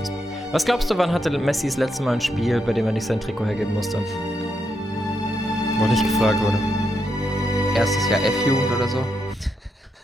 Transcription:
Already playing: double bass section G1, cello section G2, viola section G3 D4, violin section D4 A#4 F#5
0.46 viola section G3 D4, violin section D4 A#4
1.08 double bass section G1, cello section A#2, violin section G5
1.68 cello section C3, viola section G3 D4, violin section D4 A#4
2.30 double bass section G1, cello section A#2
2.91 cello section A2, viola section G3 D4, violin section D4 A#4
3.50 double bass section G1, cello section G2 A#3, violin section A#4 A#5
4.10 cello section F2, viola section G3 D4, violin section D4 A#4
4.71 double bass section G1, viola section G3 D4, cello section A3, violin section A4 A5
7.05 viola section G3 D4, cello section B3, violin section B4 B5

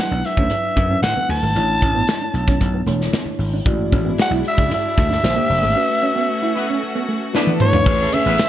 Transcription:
Already playing: tine electric piano F#3 D4 E4 B4
0.00 soprano saxophone F#5
0.11 slap bass B1, clean electric guitar D4
0.24 soprano saxophone E5, muted clean electric guitar stroke, snare, closed hi-hat
0.37 slap bass D2, clean electric guitar C#4, kick
0.50 clean electric guitar D4, closed hi-hat, muted conga, low conga
0.76 slap bass F#2, muted clean electric guitar stroke, kick, closed hi-hat
0.91 clean electric guitar C#4
1.02 slap bass A2, soprano saxophone F#5, snare, closed hi-hat, high conga
1.17 clean electric guitar B3, high conga
1.29 slap bass D2, soprano saxophone A5, muted clean electric guitar stroke, open hi-hat
1.42 slap bass G#1, clean electric guitar A3
1.54 slap bass A1, tine electric piano A3 D4 E4 C#5, closed hi-hat, muted conga
1.68 muted clean electric guitar stroke
1.82 slap bass A1, clean electric guitar C#4, kick, closed hi-hat, muted conga
1.95 clean electric guitar B3
2.08 snare, closed hi-hat, high conga
2.21 clean electric guitar D4
2.34 slap bass B1, muted clean electric guitar stroke, closed hi-hat
2.48 clean electric guitar C#4, kick, snare
2.61 slap bass B1, muted clean electric guitar stroke, kick, closed hi-hat, muted conga
2.74 clean electric guitar B3
2.86 slap bass E1, tine electric piano A3 D4 E4 C#5, clean electric guitar A3, closed hi-hat, muted conga
3.01 snare
3.13 clean electric guitar B3, snare, closed hi-hat, high conga
3.26 muted clean electric guitar stroke, high conga
3.39 slap bass G#1, open hi-hat
3.53 clean electric guitar D4
3.65 slap bass A1, tine electric piano G#3 E4 F#4 D5, string section G#3 D4 E4, kick, closed hi-hat, muted conga
3.80 muted clean electric guitar stroke
3.92 slap bass A1, clean electric guitar C#4, kick, closed hi-hat, muted conga
4.05 clean electric guitar B3
4.18 soprano saxophone F#5, snare, closed hi-hat, high conga
4.31 slap bass B1, clean electric guitar E4
4.44 soprano saxophone E5, muted clean electric guitar stroke, closed hi-hat
4.57 slap bass C#2, clean electric guitar D4, kick
4.70 clean electric guitar E4, soprano saxophone E5, closed hi-hat, muted conga, low conga
4.97 slap bass D2, muted clean electric guitar stroke, kick, closed hi-hat
5.10 clean electric guitar D4, snare
5.23 slap bass A#1, tine electric piano A#3 D4 G4 C5, string section A#3 G4, snare, closed hi-hat, high conga
5.36 clean electric guitar A#3, high conga
5.50 slap bass F1, muted clean electric guitar stroke, open hi-hat
5.63 slap bass G#1, clean electric guitar A3
5.75 tine electric piano A3 C#4 F#4 B4, string section A3 C#4 F#4
5.89 muted clean electric guitar stroke
6.02 clean electric guitar C#4
6.15 clean electric guitar B3
6.42 clean electric guitar E4
6.55 horn section B3 E4 F#4 B4, muted clean electric guitar stroke
6.70 clean electric guitar C#4
6.83 muted clean electric guitar stroke
6.95 clean electric guitar B3
7.08 clean electric guitar A3
7.33 string section E3 B3 D4 A4, tine electric piano A3 D4 E4 B4, clean electric guitar B3, horn section B3 D4 E4 B4, snare
7.47 muted clean electric guitar stroke, high tom
7.60 soprano saxophone C#5, mid tom
7.73 clean electric guitar D4, floor tom
7.85 slap bass A1, tine electric piano A3 C#4 G#4 B4, string section A3 C#4 G#4, kick, crash, muted conga
8.00 horn section A3 C#4 E4 A4, muted clean electric guitar stroke
8.13 clean electric guitar C#4, soprano saxophone E5, closed hi-hat, muted conga
8.26 slap bass A1, horn section B3 E4 G#4 B4, clean electric guitar B3
8.38 snare, closed hi-hat, high conga

